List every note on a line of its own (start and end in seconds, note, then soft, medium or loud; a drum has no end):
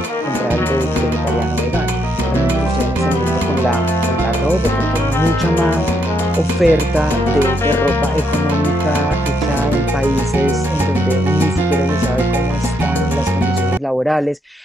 0.03 0.20 D#3 medium
0.03 0.21 A#3 loud
0.03 high bongo medium
0.03 high conga soft
0.03 high timbale medium
0.03 long guiro medium
0.03 claves medium
0.03 maracas medium
0.19 0.49 F3 medium
0.19 0.49 G#3 loud
0.19 0.45 D#4 medium
0.19 0.45 D#5 medium
0.19 high conga soft
0.34 high bongo medium
0.34 high conga medium
0.34 high timbale medium
0.34 low timbale medium
0.34 short guiro medium
0.34 maracas medium
0.50 0.93 D#2 medium
0.50 0.80 D#3 medium
0.50 0.76 D#4 medium
0.50 0.76 D#5 medium
0.50 low conga medium
0.50 high timbale medium
0.50 short guiro medium
0.50 claves medium
0.50 maracas soft
0.55 0.81 F#3 medium
0.65 high bongo medium
0.65 high conga soft
0.65 long guiro medium
0.65 maracas medium
0.81 1.13 C3 medium
0.81 1.13 D#3 medium
0.81 1.06 D#4 medium
0.81 1.07 D#5 medium
0.81 high conga soft
0.81 high timbale medium
0.81 maracas soft
0.96 1.68 D#2 medium
0.96 high bongo medium
0.96 low bongo medium
0.96 high conga medium
0.96 high timbale medium
0.96 low timbale medium
0.96 short guiro medium
0.96 claves medium
0.96 maracas medium
1.12 1.43 A#2 medium
1.12 1.44 F3 medium
1.12 1.24 A#3 medium
1.12 1.25 A#4 medium
1.12 1.25 D#5 medium
1.12 high timbale medium
1.12 short guiro medium
1.12 maracas soft
1.26 1.52 F#3 medium
1.26 1.53 F#4 medium
1.26 1.52 F#5 medium
1.26 high bongo medium
1.26 high conga soft
1.26 long guiro medium
1.26 maracas medium
1.42 high bongo soft
1.42 high conga soft
1.42 high timbale medium
1.57 1.71 A#3 medium
1.57 1.71 A#4 medium
1.57 1.71 D#5 medium
1.57 high bongo medium
1.57 high conga medium
1.57 high timbale medium
1.57 low timbale medium
1.57 short guiro medium
1.57 claves medium
1.57 maracas medium
1.73 2.16 A#1 medium
1.73 1.98 F#3 medium
1.73 1.98 F#4 medium
1.73 1.99 F#5 medium
1.73 high conga soft
1.73 short guiro medium
1.73 maracas soft
1.88 high bongo medium
1.88 high conga soft
1.88 high timbale medium
1.88 long guiro medium
1.88 claves medium
1.88 maracas medium
2.03 2.28 A#3 medium
2.03 2.29 A#4 medium
2.03 2.29 D#5 medium
2.03 high bongo soft
2.03 high conga soft
2.18 2.90 C2 medium
2.18 2.48 D#3 medium
2.18 2.48 F#3 medium
2.18 high bongo medium
2.18 low bongo medium
2.18 high conga medium
2.18 high timbale medium
2.18 low timbale medium
2.18 short guiro medium
2.18 maracas medium
2.34 2.60 E3 medium
2.34 2.60 E4 medium
2.34 2.60 E5 medium
2.34 high bongo soft
2.34 high conga medium
2.34 short guiro medium
2.34 maracas soft
2.49 2.94 E3 medium
2.49 2.93 G3 medium
2.49 high bongo medium
2.49 high conga soft
2.49 high timbale loud
2.49 long guiro medium
2.49 claves medium
2.49 maracas medium
2.65 2.90 G3 medium
2.65 2.91 G4 medium
2.65 2.91 C5 medium
2.65 high conga soft
2.80 high bongo medium
2.80 high conga medium
2.80 high timbale medium
2.80 low timbale medium
2.80 short guiro medium
2.80 maracas medium
2.95 3.38 E2 medium
2.95 3.21 G3 medium
2.95 3.12 A3 medium
2.95 3.12 C4 medium
2.95 3.21 G4 medium
2.95 3.22 C5 medium
2.95 low conga medium
2.95 high timbale medium
2.95 short guiro medium
2.95 claves medium
2.95 maracas soft
3.10 3.58 G3 medium
3.10 3.58 B3 loud
3.10 high bongo medium
3.10 high conga soft
3.10 low conga medium
3.10 long guiro medium
3.10 maracas medium
3.26 3.52 G3 medium
3.26 3.52 G4 medium
3.26 3.52 E5 medium
3.26 high conga soft
3.26 high timbale medium
3.26 maracas medium
3.41 4.13 F2 medium
3.41 high bongo medium
3.41 low bongo medium
3.41 high conga medium
3.41 high timbale medium
3.41 low timbale medium
3.41 short guiro medium
3.41 claves medium
3.41 maracas medium
3.57 4.50 F3 medium
3.57 3.70 A3 medium
3.57 4.50 A3 loud
3.57 3.70 A4 medium
3.57 3.70 C5 medium
3.57 high conga medium
3.57 high timbale medium
3.57 short guiro medium
3.57 maracas soft
3.72 3.98 F3 medium
3.72 3.98 F4 medium
3.72 3.98 F5 medium
3.72 high bongo medium
3.72 high conga soft
3.72 long guiro medium
3.72 maracas medium
3.87 high bongo soft
3.87 high conga soft
3.87 high timbale medium
3.87 maracas medium
4.03 4.16 A3 medium
4.03 4.16 A4 medium
4.03 4.16 C5 medium
4.03 high bongo medium
4.03 high conga medium
4.03 high timbale medium
4.03 low timbale medium
4.03 short guiro medium
4.03 claves medium
4.03 maracas medium
4.17 4.62 C2 loud
4.17 4.43 F3 loud
4.17 4.44 F4 medium
4.17 4.44 F5 medium
4.17 high conga soft
4.17 short guiro medium
4.17 maracas soft
4.33 high bongo medium
4.33 high conga soft
4.33 high timbale medium
4.33 long guiro medium
4.33 claves medium
4.33 maracas medium
4.49 4.75 A3 medium
4.49 4.75 A4 medium
4.49 4.75 C5 medium
4.49 high bongo soft
4.49 high conga soft
4.49 maracas medium
4.64 5.36 G#1 medium
4.64 4.95 A3 medium
4.64 4.94 C4 loud
4.64 high bongo medium
4.64 low bongo medium
4.64 high conga medium
4.64 high timbale medium
4.64 low timbale medium
4.64 short guiro medium
4.64 maracas medium
4.80 5.06 D#3 medium
4.80 5.06 D#4 medium
4.80 5.06 D#5 medium
4.80 high bongo soft
4.80 high conga medium
4.80 short guiro medium
4.80 maracas soft
4.96 5.12 A#3 medium
4.96 5.12 C#4 loud
4.96 high bongo medium
4.96 high conga soft
4.96 high timbale loud
4.96 long guiro medium
4.96 claves medium
4.96 maracas medium
5.11 5.37 G#3 medium
5.11 5.40 G#3 medium
5.11 5.40 C4 loud
5.11 5.37 G#4 medium
5.11 5.37 A#4 medium
5.11 high conga soft
5.11 maracas medium
5.25 high bongo medium
5.25 high conga medium
5.25 high timbale medium
5.25 low timbale medium
5.25 short guiro medium
5.25 maracas medium
5.41 5.85 D#2 loud
5.41 5.74 F#3 medium
5.41 5.67 G#3 medium
5.41 5.74 A#3 loud
5.41 5.68 G#4 medium
5.41 5.68 A#4 medium
5.41 low conga medium
5.41 high timbale medium
5.41 short guiro medium
5.41 claves medium
5.41 maracas soft
5.57 high bongo medium
5.57 high conga soft
5.57 long guiro medium
5.57 maracas medium
5.72 6.04 D#3 medium
5.72 6.04 F#3 medium
5.72 5.98 G#3 medium
5.72 5.98 G#4 medium
5.72 5.99 A#4 medium
5.72 high conga soft
5.72 high timbale medium
5.72 maracas medium
5.87 6.59 F2 medium
5.87 high bongo medium
5.87 low bongo medium
5.87 high conga medium
5.87 high timbale medium
5.87 low timbale medium
5.87 short guiro medium
5.87 claves medium
5.87 maracas medium
6.03 6.33 F3 medium
6.03 6.33 G#3 medium
6.03 6.16 A#3 medium
6.03 6.16 A#4 medium
6.03 6.17 C5 medium
6.03 high timbale medium
6.03 short guiro medium
6.03 maracas soft
6.18 6.44 F3 medium
6.18 6.45 F4 medium
6.18 6.45 F5 medium
6.18 high bongo medium
6.18 high conga soft
6.18 long guiro medium
6.18 maracas medium
6.34 high bongo soft
6.34 high conga soft
6.34 high timbale medium
6.34 maracas medium
6.49 6.63 A#3 medium
6.49 6.63 A#4 medium
6.49 6.63 C5 medium
6.49 high bongo medium
6.49 high conga medium
6.49 high timbale loud
6.49 low timbale medium
6.49 short guiro medium
6.49 claves medium
6.49 maracas medium
6.64 7.07 C2 loud
6.64 6.91 F3 medium
6.64 6.91 F4 medium
6.64 6.91 F5 medium
6.64 high conga soft
6.64 short guiro medium
6.64 maracas soft
6.80 high bongo medium
6.80 high conga soft
6.80 high timbale loud
6.80 long guiro medium
6.80 claves medium
6.80 maracas medium
6.95 7.21 A#3 medium
6.95 7.21 A#4 medium
6.95 7.22 C5 medium
6.95 high bongo soft
6.95 high conga soft
6.95 maracas medium
7.10 7.82 F#1 medium
7.10 7.40 F3 medium
7.10 7.40 A#3 medium
7.10 high bongo medium
7.10 low bongo medium
7.10 high conga medium
7.10 high timbale medium
7.10 low timbale medium
7.10 short guiro medium
7.10 maracas medium
7.26 7.52 F#3 medium
7.26 7.52 F#4 medium
7.26 7.52 F#5 medium
7.26 high bongo soft
7.26 high conga medium
7.26 short guiro medium
7.26 maracas soft
7.41 7.50 F#3 medium
7.41 7.50 C4 loud
7.41 high bongo medium
7.41 high conga soft
7.41 high timbale loud
7.41 long guiro medium
7.41 claves medium
7.41 maracas medium
7.57 8.01 F#3 medium
7.57 7.83 A#3 medium
7.57 8.01 A#3 loud
7.57 7.83 A#4 medium
7.57 7.83 C#5 medium
7.57 high conga soft
7.57 maracas medium
7.72 high bongo medium
7.72 high conga medium
7.72 high timbale medium
7.72 low timbale medium
7.72 short guiro medium
7.72 maracas medium
7.88 8.31 C#2 medium
7.88 8.14 A#3 medium
7.88 8.14 A#4 medium
7.88 8.14 C#5 medium
7.88 low conga medium
7.88 high timbale loud
7.88 short guiro medium
7.88 claves medium
7.88 maracas soft
8.03 8.18 D#3 medium
8.03 8.19 G#3 medium
8.03 high bongo medium
8.03 high conga soft
8.03 low conga medium
8.03 long guiro medium
8.03 maracas medium
8.18 8.51 F#3 medium
8.18 8.44 A#3 medium
8.18 8.44 A#4 medium
8.18 8.45 C#5 medium
8.18 high conga soft
8.18 high timbale medium
8.18 maracas medium
8.22 8.51 A#3 loud
8.33 9.05 F2 medium
8.33 high bongo medium
8.33 low bongo medium
8.33 high conga medium
8.33 high timbale medium
8.33 low timbale medium
8.33 short guiro medium
8.33 claves medium
8.33 maracas medium
8.49 9.58 F3 medium
8.49 8.63 A3 medium
8.49 9.59 A3 loud
8.49 8.63 A4 medium
8.49 8.63 C5 medium
8.49 high timbale medium
8.49 short guiro medium
8.49 maracas soft
8.65 8.90 F3 medium
8.65 8.91 F4 medium
8.65 8.91 F5 medium
8.65 high bongo medium
8.65 high conga soft
8.65 long guiro medium
8.65 maracas medium
8.80 high bongo soft
8.80 high conga soft
8.80 high timbale medium
8.95 9.08 A3 medium
8.95 9.09 A4 medium
8.95 9.09 C5 medium
8.95 high bongo loud
8.95 high conga medium
8.95 high timbale loud
8.95 low timbale medium
8.95 short guiro medium
8.95 claves medium
8.95 maracas medium
9.11 9.54 C2 loud
9.11 9.36 F3 medium
9.11 9.37 F4 medium
9.11 9.37 F5 medium
9.11 high conga soft
9.11 short guiro medium
9.11 maracas soft
9.26 high conga soft
9.26 high timbale medium
9.26 long guiro medium
9.26 claves medium
9.26 maracas medium
9.41 9.67 A3 medium
9.41 9.67 A4 medium
9.41 9.67 C5 medium
9.41 low bongo medium
9.41 high conga soft
9.41 high timbale loud
9.52 high conga medium
9.52 high timbale medium
9.57 10.29 A#1 medium
9.57 low bongo medium
9.57 short guiro medium
9.57 maracas medium
9.63 low timbale loud
9.72 9.85 F3 medium
9.72 9.85 F4 medium
9.72 9.85 F5 loud
9.72 low bongo loud
9.72 high conga medium
9.72 low timbale medium
9.72 short guiro medium
9.72 maracas soft
9.87 cowbell loud
9.87 high conga soft
9.87 low agogo loud
9.87 long guiro medium
9.87 claves medium
9.87 maracas medium
10.03 10.28 G#3 medium
10.03 10.28 G#4 medium
10.03 10.29 A#4 medium
10.03 high conga soft
10.03 maracas medium
10.18 cowbell medium
10.18 high conga loud
10.18 low timbale medium
10.18 low agogo medium
10.18 short guiro medium
10.18 maracas medium
10.33 10.76 D#2 medium
10.33 10.59 F#3 medium
10.33 10.60 F#4 medium
10.33 10.60 F#5 medium
10.33 low conga medium
10.33 low agogo loud
10.33 short guiro medium
10.33 claves medium
10.33 maracas soft
10.48 cowbell loud
10.48 long guiro medium
10.48 maracas medium
10.63 10.90 A#3 medium
10.63 10.90 A#4 medium
10.63 10.90 C#5 medium
10.63 cowbell medium
10.63 high conga soft
10.63 low agogo medium
10.63 maracas medium
10.79 11.51 F#2 medium
10.79 cowbell medium
10.79 high conga soft
10.79 low timbale medium
10.79 low agogo loud
10.79 short guiro medium
10.79 claves medium
10.79 maracas medium
10.95 11.08 F#3 medium
10.95 11.08 F#4 medium
10.95 11.09 F#5 loud
10.95 cowbell medium
10.95 high conga medium
10.95 short guiro medium
10.95 maracas soft
11.10 11.23 F#3 medium
11.10 11.24 F#4 medium
11.10 11.24 F#5 medium
11.10 cowbell loud
11.10 high conga soft
11.10 low agogo medium
11.10 long guiro medium
11.10 maracas medium
11.25 11.51 F#3 medium
11.25 11.52 F#4 loud
11.25 11.52 F#5 medium
11.25 high conga soft
11.25 low agogo medium
11.40 cowbell medium
11.40 high conga medium
11.40 low timbale medium
11.40 low agogo loud
11.40 short guiro medium
11.40 claves medium
11.40 maracas medium
11.55 11.99 F2 loud
11.55 11.83 F3 medium
11.55 11.83 F4 loud
11.55 11.83 F5 medium
11.55 cowbell medium
11.55 high conga soft
11.55 short guiro medium
11.55 maracas soft
11.71 cowbell loud
11.71 high conga soft
11.71 low agogo loud
11.71 long guiro medium
11.71 claves medium
11.71 maracas medium
11.87 12.13 A3 medium
11.87 12.14 A4 medium
11.87 12.14 C5 medium
11.87 high conga soft
12.02 12.74 A#1 medium
12.02 cowbell medium
12.02 high conga medium
12.02 low timbale medium
12.02 low agogo medium
12.02 short guiro medium
12.02 maracas medium
12.18 12.44 F3 loud
12.18 12.44 F4 medium
12.18 12.44 F5 medium
12.18 cowbell medium
12.18 high conga medium
12.18 low agogo medium
12.18 short guiro medium
12.18 maracas soft
12.33 cowbell loud
12.33 low agogo loud
12.33 long guiro medium
12.33 claves medium
12.33 maracas medium
12.49 12.75 G#3 medium
12.49 12.75 G#4 medium
12.49 12.75 A#4 medium
12.49 high conga soft
12.64 cowbell medium
12.64 high conga loud
12.64 low timbale medium
12.64 low agogo medium
12.64 short guiro medium
12.64 maracas medium
12.79 13.22 D#2 loud
12.79 13.06 F#3 medium
12.79 13.06 F#4 medium
12.79 13.06 F#5 loud
12.79 low conga medium
12.79 low agogo loud
12.79 short guiro medium
12.79 claves medium
12.79 maracas soft
12.96 cowbell loud
12.96 high conga soft
12.96 low conga medium
12.96 long guiro medium
12.96 maracas medium
13.11 13.36 A#3 medium
13.11 13.36 A#4 medium
13.11 13.36 C#5 medium
13.11 cowbell medium
13.11 high conga soft
13.11 low agogo medium
13.11 maracas medium
13.26 13.77 F#2 medium
13.26 cowbell medium
13.26 high conga soft
13.26 low timbale medium
13.26 low agogo loud
13.26 short guiro medium
13.26 claves medium
13.26 maracas medium
13.41 13.54 F#3 medium
13.41 13.54 F#4 medium
13.41 13.54 F#5 medium
13.41 cowbell medium
13.41 high conga medium
13.41 short guiro medium
13.41 maracas soft
13.57 13.70 F#3 medium
13.57 13.70 F#4 medium
13.57 13.70 F#5 medium
13.57 cowbell medium
13.57 high conga soft
13.57 low agogo medium
13.57 long guiro medium
13.57 maracas medium
13.72 13.77 F#3 medium
13.72 13.77 F#4 loud
13.72 13.77 F#5 loud
13.72 high conga soft
13.72 low agogo medium